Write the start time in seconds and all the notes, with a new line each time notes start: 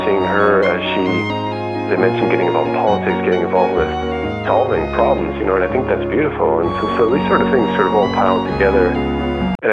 Already playing: F#2 C#4 D#4 F#4 D#5 A#5
0.17 F#2 A#5
0.39 C#4 F#4 D#5 C#6
0.62 C6
0.84 C#4 F#4 D#5 A#5
1.06 G#2 C6
1.29 C4 D#4 D#5 A#5
1.51 F4 G#5
1.74 C4 D#4 D#5
1.96 A#2 G#5
2.20 A#3 C#4 A#4
2.42 A#5
2.64 A#3 C#4 A#4 G#5
2.87 F#2 F#4 F#5
3.09 A#3 C#4 A#4 A#5
3.32 F#5
3.55 A#3 C#4 A#4 G#5
3.76 D#2 F#5
4.01 A#3 C#4 A#4
4.11 F5
4.23 G#2 D#4
4.46 G#3 C4 F#4 D#5
4.69 C#2 F4 D#5
4.96 G#3 C#4 F4
5.18 C#5
5.45 G#3 C#4 F4
5.69 G#2
5.93 G#3 C#4 F4
6.42 G#3 C#4 F4
6.65 F#1 F#2 A#3 C#6
6.89 A#3 C#4 F#4
7.11 F#1 F#2 A#5
7.35 A#3 C#4 F#4
7.56 F#1 F#2 A#5
7.81 A#3 C#4 F#4
8.02 F#1 F#2 B5
8.25 A#3 C#4 F#4 A#5
8.48 C#2 C#3 B3 G#5
8.73 B3 C#4 F4
8.95 C#2 C#3 F5
9.18 B3 C#4 F4
9.40 F#1 F#2 A#3